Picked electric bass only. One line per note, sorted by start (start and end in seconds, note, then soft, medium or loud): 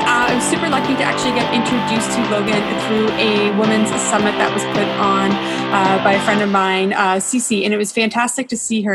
0.01 0.25 G1 loud
0.29 0.53 G1 medium
0.56 0.81 G1 medium
0.84 1.09 G1 medium
1.11 1.36 G1 medium
1.39 1.64 G1 medium
1.68 1.92 G1 medium
1.96 2.20 C2 loud
2.22 2.47 C2 loud
2.51 2.75 C2 medium
2.78 3.03 C2 medium
3.08 3.32 C2 medium
3.36 3.60 C2 medium
3.64 3.88 C2 medium
3.92 4.15 C2 medium
4.19 4.43 C2 loud
4.48 4.71 C2 loud
4.75 4.99 C2 medium
5.03 5.26 C2 medium
5.30 5.54 C2 medium
5.58 5.82 C2 medium
5.86 6.10 C2 medium
6.13 6.39 G1 loud